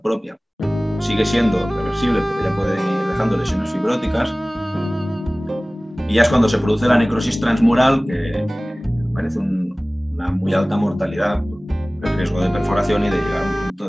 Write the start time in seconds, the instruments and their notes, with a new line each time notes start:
0.60 upright bass G#1, tine electric piano D#3 G#3 C4 G4, tenor saxophone D#4
0.99 tenor saxophone F4
1.17 tine electric piano D#3 G#3 C4 G4
1.70 tenor saxophone G4
2.41 upright bass G#1
2.63 upright bass G#2, nylon-string guitar D#4 G4 C5
2.77 nylon-string guitar D#4 G4 C5, tenor saxophone G4
3.12 upright bass A#1
3.48 upright bass D#2, tenor saxophone D#4
4.05 upright bass D2
4.55 upright bass G2
4.74 tine electric piano D#3 G3 C4 F4
5.26 upright bass D#2
5.49 nylon-string guitar D4 G4 C5
5.98 upright bass D#2, nylon-string guitar D4 G4 C5
6.30 upright bass G#1, tine electric piano D#3 G#3 C4 G4
6.87 tine electric piano D#3 G#3 A#3 D4
6.97 tine electric piano C4
8.12 upright bass G#1
8.34 upright bass G#2, nylon-string guitar D#4 G4 C5
8.48 nylon-string guitar D#4 G4 C5
8.84 upright bass A#1
9.20 upright bass D#2
9.77 upright bass D2
10.27 upright bass G2
10.45 tine electric piano D3 G3 C4 F4
10.98 upright bass D#2
11.20 nylon-string guitar D4 G4 C5
11.34 upright bass D2
11.69 upright bass D#2, nylon-string guitar D4 G4 C5
12.03 upright bass G#1, string section C3 G#3 D#4 G4, tine electric piano D#3 G#3 C4 G4, tenor saxophone D#4
12.41 tenor saxophone F4
12.60 tine electric piano D#3 G#3 C4 G4
13.11 tenor saxophone G4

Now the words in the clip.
propia, sigue siendo reversible, pero ya puede ir dejando lesiones fibróticas. Y ya es cuando se produce la necrosis transmural, que aparece una muy alta mortalidad, el riesgo de perforación y de llegar a un punto